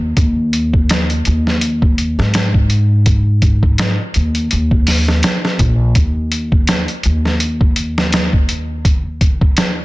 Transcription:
Already playing: D#2
0.17 D#2, kick, closed hi-hat
0.53 closed hi-hat
0.73 kick
0.89 snare, closed hi-hat
1.10 closed hi-hat
1.25 D#2, closed hi-hat
1.47 snare
1.61 closed hi-hat
1.82 kick
1.98 closed hi-hat
2.19 G#2, snare
2.34 snare, closed hi-hat
2.54 kick
2.70 closed hi-hat
3.06 kick, closed hi-hat
3.42 kick, closed hi-hat
3.63 kick
3.78 snare, closed hi-hat
4.14 D#2, closed hi-hat
4.35 closed hi-hat
4.51 D#2, closed hi-hat
4.71 kick
4.87 snare, open hi-hat
5.08 snare
5.23 snare, closed hi-hat
5.45 snare
5.59 A#1, kick, closed hi-hat
5.95 D#2, kick, closed hi-hat
6.32 closed hi-hat
6.52 kick
6.67 snare, closed hi-hat
6.88 closed hi-hat
7.03 D#2, closed hi-hat
7.25 snare
7.40 closed hi-hat
7.61 kick
7.76 closed hi-hat
7.98 snare
8.12 snare, closed hi-hat
8.33 kick
8.49 closed hi-hat
8.85 kick, closed hi-hat
9.21 kick, closed hi-hat
9.41 kick
9.57 snare, closed hi-hat

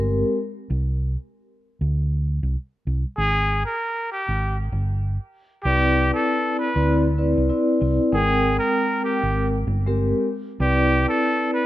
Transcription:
Already playing: G1 G#3 C4 G4 A#4
0.70 C2
1.81 D2
2.43 C2
2.87 C2
3.18 G#1 G#4
3.66 A#4
4.12 G4
4.28 G#1
4.72 G1
5.64 C2 C4 E4 G4 B4 D5
6.14 A4
6.59 B4
6.75 D2 C4 E4 B4 D5
7.18 C4 E4 B4 D5
7.38 C2
7.49 C4 E4 B4 D5
7.81 C2 C4 E4 B4 D5
8.12 G#1 G#3 C4 G#4 A#4 G5
8.59 A#4
9.04 G4
9.23 G#1
9.67 G1
9.86 G#3 C4 G4 A#4
10.60 C2 C4 E4 G4 B4 D5
11.09 A4
11.54 B4

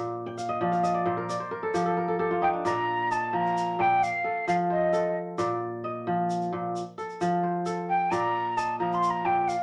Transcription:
Already playing: A#2 C5
0.26 G5
0.38 F5, shaker
0.49 D#5
0.61 F3 D5
0.72 F5, shaker
0.83 D#5, shaker
0.94 D5
1.06 A#2 C5
1.17 A#4
1.29 D5, shaker
1.40 C5
1.51 A#4
1.63 A4
1.74 F3 G4, shaker
1.86 A4
1.97 A#4
2.08 A4
2.19 G4 A4
2.31 F4
2.42 D#4 G5
2.53 D4
2.65 A#2 D5 A#5, shaker
3.11 D#5 A5, shaker
3.33 F3 A#5
3.46 shaker
3.57 shaker
3.79 A#2 G5
4.03 F5, shaker
4.24 A4
4.48 F3 F5, shaker
4.70 C5 D#5
4.93 A4, shaker
5.38 A#2 D5, shaker
5.84 D#5
6.07 F3
6.30 shaker
6.42 shaker
6.53 A#2
6.76 shaker
6.98 A4, shaker
7.10 shaker
7.21 F3, shaker
7.43 C5
7.66 A4, shaker
7.89 G5
8.11 A#2 D5 A#5, shaker
8.57 D#5 A5, shaker
8.80 F3 A#5
8.92 C6, shaker
9.03 shaker
9.10 A#5
9.25 A#2 G5
9.48 F5, shaker

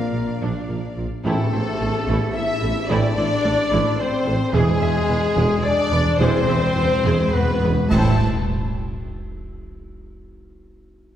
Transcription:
Already playing: F3 A#3 D4 A#4 D5 F5
0.13 A#1 A#2 F4
0.41 A#1 A#2 D4
0.69 A#1 A#2 A#4
0.97 A#1 A#2 F4
1.24 A1 A2 E3 A3 C4 E4 A4, tam-tam
1.52 A1 A2 E4 C5
1.80 A1 A2 C4 A4
2.07 A1 A2 A3 E4
2.34 E4 E5
2.62 A1 A2 C4 A4
2.88 A1 A2 E3 A3 C4 D4 E4 D5
3.17 A1 A2 E4 C5
3.44 A1 A2 C4 A4
3.71 A1 A2 A3 E4
3.99 C4 C5
4.26 A1 A2 C4 A4
4.53 E1 E2 E3 G#3 E4 G#4
4.61 E2
4.68 E2
4.76 E2
4.81 E1 E2 E4 E5
4.91 E2
4.98 E2
5.06 E1 E2 B3 B4
5.13 E2
5.21 E2
5.28 E2
5.36 E1 E2 G#3 G#4
5.44 E2
5.51 E2
5.59 E2 D5
5.64 E2 D4 D5
5.74 E2
5.81 E2
5.89 E1 E2 B3 B4
5.98 E2
6.05 E2
6.13 E2
6.19 E1 E2 E3 G#3 C4 E4 G#4 C5
6.28 E2
6.35 E2
6.43 E2
6.47 E1 E2 E4 E5
6.58 E2
6.66 E2
6.74 E1 E2 B3 B4
6.81 E2
6.89 E2
6.96 E2
7.04 E1 E2 G#3 G#4
7.12 E2
7.19 E2
7.28 E2
7.33 E2 B3 B4
7.44 E2
7.51 E2
7.59 E1 E2
7.63 B3 B4
7.68 E2
7.75 E2
7.84 E2
7.91 A1 A2 E3 A3 C4 E4 A4 C5 A5, concert bass drum, crash

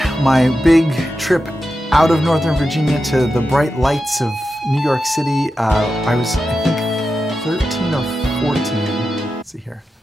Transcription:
0.03 C#2 C#3 E3 G#3 D#4 E4 C#5, kick, closed hi-hat
0.22 G#3
0.35 closed hi-hat
0.50 G#3 D#4 E4
0.66 E3 G#3, kick, closed hi-hat
0.97 G#1 C#3 E3 G#3 D#4 E4, snare, closed hi-hat
1.15 G#3
1.29 closed hi-hat
1.46 G#3 D#4 E4
1.61 E3 G#3 D#4 E4 B4, closed hi-hat
1.93 F#2 C#3 F#3 A3 C#4 G#4 C#5, kick, closed hi-hat
2.08 F#3 A3 C#4 G#4
2.25 E5, closed hi-hat
2.39 F#3 A3 C#4 G#4
2.56 F#3 A3 C#4 G#4 F#5, kick, closed hi-hat
2.87 C#2 F#2 C#3 F#3 A3 C#4 G#4, snare, closed hi-hat
3.02 F#3 A3 C#4 G#4
3.19 closed hi-hat
3.34 F#3 A3 C#4 G#4
3.49 F#3 A3 C#4 G#4, closed hi-hat
3.82 G#5, kick, crash
4.77 A5
5.70 A1 A2 E3 A3 C#4 A4 C#5 A5 E6, kick, crash
5.75 F#5
6.01 A3 C#4 A4, ride
6.33 E2 E3 A3 C#4 A4, kick, ride
6.38 E5
6.64 A2 E3 A3 C#4 A4, snare, ride
6.96 E3 A3 C#4 A4, ride
7.02 D#5
7.27 A3 C#4 A4, ride
7.32 C#5
7.58 G#1 G#3 B3 E4 G#4 G#5, kick, ride
7.62 B4
7.92 B3 E4 G#4, ride
8.22 B1 G#3 B3 E4 G#4, kick, ride
8.26 C#5
8.55 G#2 G#3 B3 E4 G#4 B4, snare, ride
8.85 G#3 B3 E4 G#4, ride
9.17 B3 E4 G#4, ride

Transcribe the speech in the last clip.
my big trip out of Northern Virginia to the bright lights of New York City. Uh, I was, I think, 13 or 14. Let's see here.